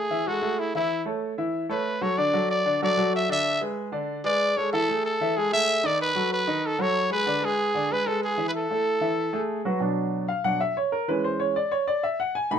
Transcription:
0.00 0.29 G#4 medium
0.10 0.24 E3 medium
0.10 0.24 E4 medium
0.10 0.24 E5 medium
0.27 0.40 G#3 medium
0.27 0.61 F#4 medium
0.27 0.40 G#4 medium
0.27 0.40 A4 medium
0.42 0.69 A3 medium
0.42 0.69 G#4 medium
0.42 0.69 A4 medium
0.59 0.75 E4 medium
0.75 1.01 E3 medium
0.75 1.01 E4 medium
0.75 1.05 E4 medium
0.75 1.01 E5 medium
1.06 1.32 A3 medium
1.06 1.32 A4 medium
1.06 1.32 C#5 medium
1.38 1.64 E3 medium
1.38 1.64 E4 medium
1.38 1.64 E5 medium
1.69 1.96 A3 medium
1.69 1.96 A4 medium
1.69 2.04 B4 medium
1.69 1.96 C#5 medium
2.01 2.15 F#3 medium
2.01 2.15 F#4 medium
2.01 2.15 A4 medium
2.01 2.19 C#5 medium
2.17 2.31 D3 medium
2.17 2.31 D4 medium
2.17 2.31 D5 medium
2.17 2.50 D5 medium
2.34 2.60 F#3 medium
2.34 2.60 F#4 medium
2.34 2.60 A4 medium
2.51 2.80 D5 medium
2.65 2.79 D3 medium
2.65 2.79 D4 medium
2.65 2.79 D5 medium
2.82 2.95 F#3 medium
2.82 2.95 F#4 medium
2.82 2.95 A4 medium
2.82 3.12 D5 loud
2.97 3.24 F#3 medium
2.97 3.24 F#4 medium
2.97 3.24 A4 medium
3.16 3.30 E5 loud
3.29 3.55 D3 medium
3.29 3.55 D4 medium
3.29 3.56 D5 medium
3.29 3.61 E5 medium
3.61 3.87 G#3 medium
3.61 3.87 G#4 medium
3.61 3.88 B4 medium
3.92 4.19 D3 medium
3.92 4.19 D4 medium
3.92 4.19 D5 medium
4.24 4.51 G#3 medium
4.24 4.51 G#4 medium
4.24 4.51 B4 medium
4.24 4.59 D5 loud
4.57 4.70 G#3 medium
4.57 4.70 G#4 medium
4.57 4.70 A4 medium
4.57 4.72 C#5 medium
4.73 4.86 E3 medium
4.73 4.86 E4 medium
4.73 5.02 A4 medium
4.73 4.86 E5 medium
4.89 5.15 A3 medium
4.89 5.15 G#4 medium
4.89 5.15 A4 medium
5.05 5.39 A4 medium
5.21 5.34 E3 medium
5.21 5.34 E4 medium
5.21 5.34 E5 medium
5.37 5.50 G#3 medium
5.37 5.50 G#4 medium
5.37 5.53 G#4 medium
5.37 5.50 A4 medium
5.52 5.78 A3 medium
5.52 5.79 G#4 medium
5.52 5.79 A4 medium
5.52 5.88 E5 loud
5.83 6.10 D#3 medium
5.83 6.10 D#4 medium
5.83 6.01 D5 medium
5.83 6.10 D#5 medium
6.02 6.30 B4 loud
6.15 6.42 F#3 medium
6.15 6.42 F#4 medium
6.15 6.42 A4 medium
6.33 6.68 B4 medium
6.47 6.73 D#3 medium
6.47 6.74 D#4 medium
6.47 6.74 D#5 medium
6.66 6.83 A4 medium
6.79 7.05 F#3 medium
6.79 7.05 F#4 medium
6.79 7.06 A4 medium
6.79 7.12 C#5 loud
7.10 7.24 G#3 medium
7.10 7.24 G#4 medium
7.10 7.24 B4 medium
7.10 7.46 B4 medium
7.26 7.40 D3 medium
7.26 7.40 D4 medium
7.26 7.40 D5 medium
7.42 7.68 G#3 medium
7.42 7.68 G#4 medium
7.42 7.94 G#4 medium
7.42 7.69 B4 medium
7.75 7.88 D3 medium
7.75 7.88 D4 medium
7.75 7.88 D5 medium
7.91 8.04 G#3 medium
7.91 8.04 G#4 medium
7.91 8.04 B4 medium
7.91 8.09 B4 medium
8.06 8.32 G#3 medium
8.06 8.32 G#4 medium
8.06 8.23 A4 medium
8.06 8.33 B4 medium
8.24 8.45 G#4 medium
8.37 8.64 E3 medium
8.37 8.64 E4 medium
8.37 8.64 E5 medium
8.49 8.52 B4 medium
8.57 9.47 A4 medium
8.71 8.96 A3 medium
8.71 8.97 E4 medium
8.71 8.97 A4 medium
9.01 9.27 E3 medium
9.01 9.28 E4 medium
9.01 9.28 E5 medium
9.33 9.59 A3 medium
9.33 9.59 G#4 medium
9.33 9.59 A4 medium
9.65 9.78 F#3 medium
9.65 9.78 F#4 medium
9.65 9.79 B4 medium
9.80 10.26 B2 medium
9.80 10.26 F#3 soft
9.80 10.27 D4 medium
10.28 10.44 F5 medium
10.44 10.59 B2 soft
10.44 10.59 F#3 soft
10.44 10.59 D4 medium
10.44 10.60 F#5 medium
10.61 10.76 E5 medium
10.77 10.92 C#5 medium
10.92 11.08 A#4 medium
11.08 11.53 E3 medium
11.08 11.54 G#3 soft
11.08 11.54 C#4 medium
11.08 11.24 B4 medium
11.24 11.40 C5 medium
11.40 11.55 C#5 medium
11.56 11.71 D5 medium
11.72 11.87 C#5 medium
11.88 12.03 D5 medium
12.03 12.19 E5 medium
12.20 12.35 F#5 medium
12.35 12.51 G#5 medium
12.51 12.59 B2 soft
12.51 12.59 A3 soft
12.51 12.59 D#4 medium
12.51 12.59 B5 medium

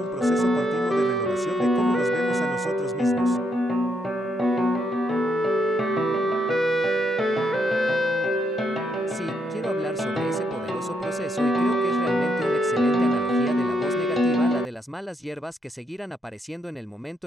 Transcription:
0.00 0.19 G3 medium
0.21 0.37 B3 medium
0.21 0.87 A4 medium
0.38 0.54 F#3 medium
0.56 0.72 G3 medium
0.73 0.89 B3 medium
0.90 1.24 G3 medium
0.90 1.27 G4 loud
1.25 1.59 G3 medium
1.25 1.97 F#4 medium
1.60 1.76 B3 medium
1.78 1.93 F#3 loud
1.95 2.11 G3 medium
1.95 3.00 B4 loud
2.13 2.29 B3 medium
2.30 2.63 F#3 medium
2.65 2.98 G3 medium
2.99 3.15 B3 medium
3.17 3.33 F#3 medium
3.35 3.50 G3 medium
3.52 3.68 B3 medium
3.69 4.03 F#3 medium
4.05 4.38 G3 medium
4.39 4.55 B3 medium
4.39 4.76 F#4 medium
4.57 4.73 F#3 medium
4.75 4.90 G3 medium
4.75 5.11 G4 medium
4.92 5.08 B3 medium
5.09 5.42 E3 medium
5.09 5.81 A4 medium
5.44 5.77 G3 medium
5.79 5.95 A3 loud
5.79 6.49 G4 medium
5.96 6.12 E3 medium
6.14 6.30 G3 medium
6.32 6.47 A3 medium
6.49 6.82 E3 medium
6.49 7.21 B4 loud
6.84 7.17 G3 medium
7.18 7.34 A3 medium
7.18 7.55 A4 loud
7.36 7.52 E3 medium
7.53 7.69 G3 medium
7.53 8.93 C5 loud
7.71 7.87 A3 medium
7.88 8.22 E3 medium
8.24 8.57 G3 medium
8.58 8.74 A3 medium
8.76 8.92 E3 medium
8.94 9.09 G3 medium
9.11 9.26 A3 medium
9.28 9.61 E3 medium
9.64 9.96 G3 medium
9.99 10.14 A3 medium
10.16 10.31 E3 medium
10.34 10.49 G3 medium
10.51 10.66 A3 medium
10.68 11.01 F#3 medium
11.02 11.36 G3 medium
11.37 11.53 B3 medium
11.37 12.08 G4 medium
11.55 11.70 F#3 medium
11.72 11.88 G3 medium
11.90 12.05 B3 medium
12.07 12.40 F#3 medium
12.07 12.43 B4 loud
12.42 12.75 G3 medium
12.42 12.78 A4 medium
12.76 12.92 B3 loud
12.76 13.49 G4 medium
12.94 13.10 F#3 medium
13.11 13.27 G3 medium
13.29 13.45 B3 medium
13.47 13.80 F#3 medium
13.47 14.65 F#4 medium
13.82 14.15 G3 medium
14.16 14.32 B3 medium
14.34 14.50 F#3 medium
14.51 14.65 G3 medium

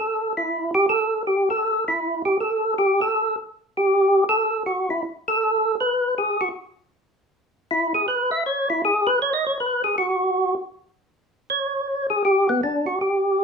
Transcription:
0.00 0.33 A4 medium
0.37 0.71 E4 medium
0.75 0.86 G4 medium
0.89 1.23 A4 medium
1.27 1.49 G4 medium
1.50 1.84 A4 medium
1.88 2.22 E4 medium
2.25 2.38 G4 medium
2.40 2.74 A4 medium
2.78 3.00 G4 medium
3.01 3.36 A4 medium
3.77 4.24 G4 medium
4.29 4.63 A4 medium
4.66 4.89 F#4 medium
4.90 5.03 E4 medium
5.28 5.75 A4 medium
5.80 6.15 B4 medium
6.18 6.41 G#4 medium
6.41 6.49 F#4 medium
7.71 7.93 E4 medium
7.95 8.06 G#4 medium
8.08 8.30 B4 medium
8.31 8.44 E5 loud
8.46 8.69 C#5 medium
8.70 8.82 E4 medium
8.85 9.07 G#4 medium
9.07 9.19 B4 medium
9.22 9.33 C#5 medium
9.33 9.45 D#5 loud
9.47 9.58 C#5 medium
9.60 9.82 B4 medium
9.84 9.96 G#4 medium
9.98 10.55 F#4 medium
11.50 12.07 C#5 medium
12.10 12.23 G#4 medium
12.25 12.47 G4 medium
12.49 12.61 B3 medium
12.63 12.86 D4 medium
12.86 12.99 F#4 medium
13.01 13.44 G4 medium

